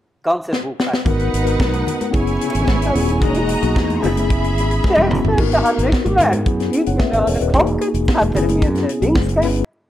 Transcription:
0.53 snare
0.80 snare
0.93 snare
1.04 G#1 B3 D#4 F#4 A#4 B4 F#5, kick, closed hi-hat, low conga
1.19 closed hi-hat
1.33 G#1, closed hi-hat
1.45 B3 D#4 F#4 A#4, closed hi-hat
1.60 B1, kick, snare, muted conga, high conga
1.73 closed hi-hat, high conga
1.87 closed hi-hat, low conga
2.01 closed hi-hat, high conga
2.11 F#1 B3 C#4 E4 G#4 C#5 G#5, kick, closed hi-hat
2.27 closed hi-hat
2.41 closed hi-hat
2.55 G#1, closed hi-hat
2.67 G#1, kick, snare, muted conga, high conga
2.82 closed hi-hat
2.94 D#1 B3 C#4 E4 G#4, open hi-hat, low conga
3.09 closed hi-hat
3.21 E1 A#3 D#4 F#4 G#4 D#5 A#5, kick, closed hi-hat, muted conga, low conga
3.34 closed hi-hat, muted conga
3.49 closed hi-hat
3.61 B1 A#3 D#4 F#4 G#4, closed hi-hat
3.76 E2, kick, snare, muted conga, high conga
3.90 closed hi-hat, muted conga, high conga
4.01 F#1 B3 C#4 E4 G#4 E5 B5, closed hi-hat, low conga
4.17 closed hi-hat, high conga
4.30 kick, closed hi-hat, muted conga
4.44 closed hi-hat, muted conga
4.57 G#1, closed hi-hat
4.71 closed hi-hat
4.84 kick, snare, muted conga, high conga
4.97 E1, high tom, muted conga
5.09 F#1 B3 C#4 E4 F#4, mid tom, low conga
5.24 G1, floor tom
5.37 G#1 A#3 D#4 F#4 A#4, kick, crash, muted conga, low conga
5.44 B3
5.52 closed hi-hat
5.65 closed hi-hat
5.78 G#1, closed hi-hat
5.92 kick, snare
6.06 G#1, closed hi-hat, muted conga, high conga
6.19 G#2, closed hi-hat, low conga
6.33 closed hi-hat, high conga
6.46 F#2 B3 C#4 E4 G#4, kick, closed hi-hat
6.60 snare, closed hi-hat, muted conga
6.73 closed hi-hat
6.86 F#1 C#5 F#5, closed hi-hat
7.00 B4 E5, kick, snare, high conga
7.13 G#1 A#4 D#5, closed hi-hat, muted conga
7.27 E1 G#4 C#5, open hi-hat
7.41 D#1 F#4 B4, closed hi-hat
7.53 E1 A#3 D#4 F#4 G#4, kick, closed hi-hat, muted conga, low conga
7.67 closed hi-hat, muted conga
7.81 closed hi-hat
7.94 E1, closed hi-hat
8.08 kick, snare
8.21 E1, closed hi-hat, high conga
8.34 F#1 B3 C#4 E4 G#4, closed hi-hat, low conga
8.49 closed hi-hat, high conga
8.62 F#2, kick, closed hi-hat
8.75 snare, closed hi-hat, muted conga
8.89 closed hi-hat
9.02 B1, closed hi-hat
9.15 F#1, kick, snare, muted conga, high conga
9.29 closed hi-hat, muted conga
9.42 G1 B3 C#4 E4 B4, open hi-hat
9.56 closed hi-hat

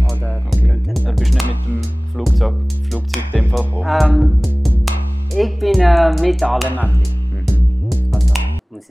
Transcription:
Already playing: B1
0.09 closed hi-hat
0.53 B1, kick, closed hi-hat
0.85 B2
0.96 B1, closed hi-hat
1.18 B1, kick, closed hi-hat
1.25 closed hi-hat
1.32 closed hi-hat
1.40 finger snap, closed hi-hat
1.72 D#2
1.83 closed hi-hat
2.26 C#2, kick, closed hi-hat
2.70 closed hi-hat
2.91 closed hi-hat
3.14 finger snap, closed hi-hat
3.35 C#2, kick
3.57 closed hi-hat
3.79 F2
4.00 C#2, kick, closed hi-hat
4.22 C#2, kick
4.44 C#2, closed hi-hat
4.65 C#2, kick, closed hi-hat
4.87 finger snap, closed hi-hat
5.31 closed hi-hat
5.74 B1, kick, closed hi-hat
6.18 closed hi-hat
6.39 closed hi-hat
6.61 D#2, finger snap, closed hi-hat
6.83 B1, kick
7.05 closed hi-hat
7.48 B1, kick, closed hi-hat
7.81 B2
7.92 B1, closed hi-hat
8.13 B1, kick, closed hi-hat
8.21 closed hi-hat
8.28 closed hi-hat
8.35 finger snap, closed hi-hat
8.46 D#2

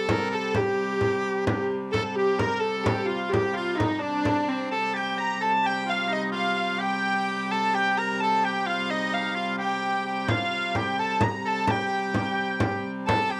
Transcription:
Already playing: C3 G3 A4
0.09 A#4, frame drum
0.31 A4, frame drum
0.55 G4, frame drum
1.01 frame drum
1.24 frame drum
1.47 G4, frame drum
1.70 frame drum
1.92 A4, frame drum
2.16 G4
2.39 A#4, frame drum
2.60 A4, frame drum
2.84 G4, frame drum
3.06 F4
3.11 frame drum
3.29 G4, frame drum
3.54 F4, frame drum
3.75 D#4
3.80 frame drum
4.00 D4, frame drum
4.25 frame drum
4.49 C4
4.71 C3 G3 A4 A5
4.94 G4 G5
5.18 A#5
5.41 A4 A5
5.64 G4 G5
5.87 F4 F5
6.09 D#4
6.13 D#5
6.32 F4 F5
6.57 F5
6.79 G4 G5
7.51 A4 A5
7.74 G4 G5
7.98 A#4 A#5
8.20 A4 A5
8.44 G4 G5
8.66 F4 F5
8.91 D#4 D#5
9.14 F5
9.36 F4 F5
9.58 G4 G5
10.06 G4
10.28 C3 G3 F4 F5, frame drum
10.74 G4 G5, frame drum
10.99 A4 A5, frame drum
11.21 A#5, frame drum
11.45 A4 A5, frame drum
11.67 G4 G5, frame drum
12.14 frame drum
12.39 frame drum
12.60 G4, frame drum
12.85 frame drum
13.07 A4 A5, frame drum
13.30 G4 G5

